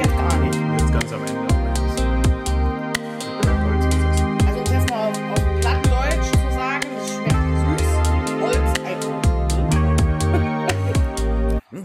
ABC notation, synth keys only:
X:1
M:4/4
L:1/8
Q:"Swing 16ths" 1/4=62
K:Ebmix
V:1 name="Synth keys"
[E,B,CG]6- [E,B,CG] [A,_C=CG]- | [A,_C=CG]6- [A,_C=CG] [E,CG=A]- | [E,CG=A]4 [E,B,Gd]4 |]